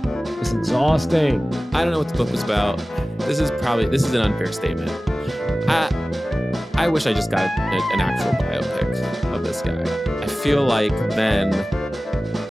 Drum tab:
CC |--------|--------|--------|x-------|
SD |--o---o-|--o---o-|o-o-oooo|--o---oo|
BD |o---o---|o---o---|o---o---|o---o---|

CC |--------|--------|--------|--------|
SD |--o---o-|--o--oo-|--o--ooo|--o---o-|
BD |o---o---|o---o---|o---o---|o---o---|

CC |--------|--------|--------|--------|
SD |--o---o-|--o---o-|--o---oo|-oo---o-|
BD |o---o---|o---o---|o---o---|o---o---|

CC |--------|--------|--------|
SD |-oooo-o-|--o-o-o-|--o--oo-|
BD |o---o---|o---o---|o---o---|